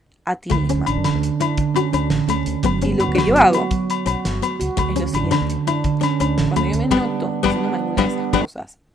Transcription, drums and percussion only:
0.51 kick medium
0.51 closed hi-hat medium
0.51 low agogo soft
0.69 closed hi-hat soft
0.86 closed hi-hat soft
0.86 low agogo medium
1.04 snare medium
1.04 closed hi-hat medium
1.04 low agogo medium
1.23 closed hi-hat soft
1.41 closed hi-hat soft
1.41 low agogo medium
1.58 kick medium
1.58 closed hi-hat medium
1.76 closed hi-hat soft
1.76 low agogo medium
1.94 closed hi-hat soft
1.94 low agogo medium
2.10 snare medium
2.10 closed hi-hat medium
2.29 closed hi-hat soft
2.29 low agogo medium
2.46 closed hi-hat soft
2.63 kick medium
2.63 closed hi-hat medium
2.63 low agogo medium
2.82 closed hi-hat soft
3.00 closed hi-hat soft
3.00 low agogo medium
3.18 snare medium
3.18 closed hi-hat medium
3.18 low agogo medium
3.36 closed hi-hat soft
3.53 closed hi-hat soft
3.53 low agogo medium
3.71 kick medium
3.71 closed hi-hat medium
3.90 closed hi-hat soft
3.90 low agogo medium
4.07 closed hi-hat soft
4.07 low agogo medium
4.25 snare medium
4.25 closed hi-hat medium
4.43 closed hi-hat soft
4.43 low agogo medium
4.61 closed hi-hat soft
4.78 kick medium
4.78 closed hi-hat medium
4.78 low agogo medium
4.96 closed hi-hat soft
5.14 closed hi-hat soft
5.14 low agogo medium
5.31 snare medium
5.31 closed hi-hat medium
5.31 low agogo medium
5.50 closed hi-hat soft
5.67 closed hi-hat soft
5.67 low agogo medium
5.84 kick medium
5.84 closed hi-hat medium
6.03 snare soft
6.03 closed hi-hat soft
6.03 low agogo medium
6.21 closed hi-hat soft
6.21 low agogo medium
6.38 snare medium
6.38 closed hi-hat medium
6.56 closed hi-hat soft
6.56 low agogo medium
6.73 closed hi-hat soft
6.91 kick medium
6.91 snare medium
6.91 low agogo medium
7.44 kick medium
7.44 snare medium
7.44 low agogo medium
7.97 kick medium
7.97 snare medium
7.97 low agogo medium
8.33 kick medium
8.33 snare medium
8.33 low agogo medium

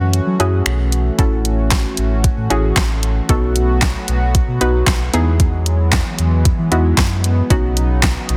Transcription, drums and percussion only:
0.13 closed hi-hat medium
0.40 closed hi-hat medium
0.66 finger snap loud
0.66 closed hi-hat medium
0.92 closed hi-hat medium
1.19 kick loud
1.19 closed hi-hat medium
1.45 closed hi-hat medium
1.71 kick loud
1.71 snare medium
1.71 clap loud
1.71 closed hi-hat medium
1.97 closed hi-hat medium
2.24 kick loud
2.24 closed hi-hat medium
2.50 closed hi-hat medium
2.76 kick loud
2.76 snare loud
2.76 clap loud
2.76 closed hi-hat medium
3.03 closed hi-hat medium
3.29 kick loud
3.29 closed hi-hat medium
3.56 closed hi-hat medium
3.82 kick loud
3.82 snare medium
3.82 clap loud
3.82 closed hi-hat medium
4.08 closed hi-hat medium
4.35 kick loud
4.35 closed hi-hat medium
4.61 closed hi-hat medium
4.87 kick loud
4.87 snare loud
4.87 clap loud
4.87 closed hi-hat medium
5.14 closed hi-hat medium
5.40 kick loud
5.40 closed hi-hat medium
5.66 closed hi-hat medium
5.92 kick loud
5.92 snare medium
5.92 clap loud
5.92 closed hi-hat medium
6.19 closed hi-hat medium
6.45 kick loud
6.45 closed hi-hat medium
6.72 closed hi-hat medium
6.97 kick loud
6.97 snare loud
6.97 clap loud
6.97 closed hi-hat medium
7.24 closed hi-hat medium
7.50 kick loud
7.50 closed hi-hat medium
7.77 closed hi-hat medium
8.03 kick loud
8.03 snare medium
8.03 clap loud
8.03 closed hi-hat medium
8.29 closed hi-hat medium

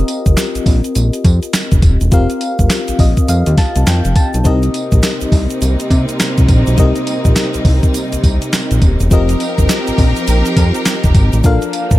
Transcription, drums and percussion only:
0.08 closed hi-hat medium
0.08 tambourine medium
0.26 kick loud
0.26 closed hi-hat soft
0.26 shaker medium
0.37 snare loud
0.37 clap medium
0.37 closed hi-hat medium
0.37 tambourine medium
0.37 shaker medium
0.55 closed hi-hat medium
0.55 shaker soft
0.66 kick loud
0.66 open hi-hat medium
0.66 tambourine medium
0.84 closed hi-hat medium
0.84 shaker soft
0.95 closed hi-hat medium
0.95 tambourine medium
0.95 shaker medium
1.13 closed hi-hat medium
1.13 shaker soft
1.24 kick medium
1.24 closed hi-hat medium
1.24 tambourine medium
1.43 closed hi-hat medium
1.43 shaker medium
1.53 snare loud
1.53 clap loud
1.53 closed hi-hat medium
1.53 tambourine loud
1.53 shaker medium
1.71 kick loud
1.71 closed hi-hat medium
1.71 shaker medium
1.82 kick loud
1.82 closed hi-hat medium
1.82 tambourine medium
2.01 closed hi-hat medium
2.01 shaker soft
2.12 kick loud
2.12 closed hi-hat medium
2.12 shaker medium
2.30 closed hi-hat medium
2.30 shaker soft
2.41 closed hi-hat medium
2.41 tambourine medium
2.59 kick medium
2.59 closed hi-hat soft
2.59 shaker medium
2.70 snare loud
2.70 clap medium
2.70 closed hi-hat medium
2.70 tambourine medium
2.70 shaker medium
2.88 closed hi-hat medium
2.88 shaker soft
2.99 kick loud
2.99 open hi-hat medium
2.99 tambourine medium
3.17 kick medium
3.17 closed hi-hat medium
3.17 shaker soft
3.28 closed hi-hat medium
3.28 tambourine medium
3.28 shaker medium
3.46 closed hi-hat medium
3.46 shaker medium
3.57 kick medium
3.57 snare medium
3.57 closed hi-hat medium
3.57 tambourine medium
3.76 closed hi-hat medium
3.76 shaker soft
3.87 snare loud
3.87 clap loud
3.87 closed hi-hat medium
3.87 tambourine loud
3.87 shaker medium
4.05 closed hi-hat medium
4.05 shaker medium
4.16 kick loud
4.16 closed hi-hat medium
4.16 tambourine medium
4.34 closed hi-hat medium
4.34 shaker soft
4.45 kick loud
4.45 closed hi-hat medium
4.45 shaker medium
4.63 closed hi-hat medium
4.63 shaker soft
4.74 closed hi-hat medium
4.74 tambourine medium
4.92 kick loud
4.92 closed hi-hat medium
4.92 shaker medium
5.03 snare loud
5.03 clap loud
5.03 closed hi-hat medium
5.03 tambourine medium
5.03 shaker medium
5.21 closed hi-hat medium
5.21 shaker soft
5.32 kick loud
5.32 open hi-hat medium
5.32 tambourine medium
5.50 closed hi-hat soft
5.50 shaker soft
5.62 closed hi-hat medium
5.62 tambourine medium
5.62 shaker medium
5.80 closed hi-hat medium
5.80 shaker soft
5.90 kick medium
5.90 closed hi-hat medium
5.90 tambourine medium
6.09 closed hi-hat medium
6.09 shaker soft
6.20 snare loud
6.20 clap loud
6.20 closed hi-hat medium
6.20 tambourine loud
6.20 shaker medium
6.38 kick loud
6.38 closed hi-hat medium
6.38 shaker soft
6.48 kick loud
6.48 closed hi-hat medium
6.48 tambourine medium
6.67 closed hi-hat medium
6.67 shaker soft
6.78 kick loud
6.78 closed hi-hat medium
6.78 shaker medium
6.96 closed hi-hat medium
6.96 shaker soft
7.07 closed hi-hat medium
7.07 tambourine medium
7.25 kick loud
7.25 closed hi-hat soft
7.25 shaker medium
7.36 snare loud
7.36 clap medium
7.36 closed hi-hat medium
7.36 tambourine medium
7.36 shaker medium
7.54 closed hi-hat medium
7.54 shaker soft
7.65 kick loud
7.65 open hi-hat medium
7.65 tambourine medium
7.83 kick medium
7.83 closed hi-hat soft
7.83 shaker medium
7.94 closed hi-hat medium
7.94 tambourine medium
7.94 shaker medium
8.12 closed hi-hat medium
8.12 shaker medium
8.24 kick medium
8.24 closed hi-hat medium
8.24 tambourine medium
8.42 closed hi-hat medium
8.42 shaker soft
8.53 snare loud
8.53 clap loud
8.53 closed hi-hat medium
8.53 tambourine loud
8.53 shaker medium
8.71 closed hi-hat medium
8.71 shaker soft
8.82 kick loud
8.82 closed hi-hat medium
8.82 tambourine medium
9.00 closed hi-hat medium
9.00 shaker medium
9.11 kick loud
9.11 closed hi-hat medium
9.11 shaker medium
9.29 closed hi-hat medium
9.29 shaker soft
9.40 closed hi-hat medium
9.40 tambourine medium
9.58 kick medium
9.58 closed hi-hat soft
9.58 shaker medium
9.69 snare loud
9.69 clap medium
9.69 closed hi-hat medium
9.69 tambourine medium
9.69 shaker medium
9.87 closed hi-hat medium
9.87 shaker medium
9.98 kick loud
9.98 open hi-hat medium
9.98 tambourine medium
10.16 closed hi-hat medium
10.16 shaker soft
10.28 closed hi-hat medium
10.28 tambourine medium
10.28 shaker medium
10.45 closed hi-hat medium
10.45 shaker medium
10.57 kick medium
10.57 closed hi-hat medium
10.57 tambourine medium
10.75 closed hi-hat medium
10.75 shaker soft
10.85 snare loud
10.85 clap loud
10.85 closed hi-hat medium
10.85 tambourine loud
10.85 shaker medium
11.04 kick loud
11.04 closed hi-hat medium
11.04 shaker medium
11.14 kick loud
11.14 closed hi-hat medium
11.14 tambourine medium
11.33 closed hi-hat medium
11.33 shaker medium
11.44 kick loud
11.44 closed hi-hat medium
11.44 shaker medium
11.62 closed hi-hat medium
11.62 shaker soft
11.73 closed hi-hat medium
11.73 tambourine medium
11.91 kick loud
11.91 closed hi-hat soft
11.91 shaker medium

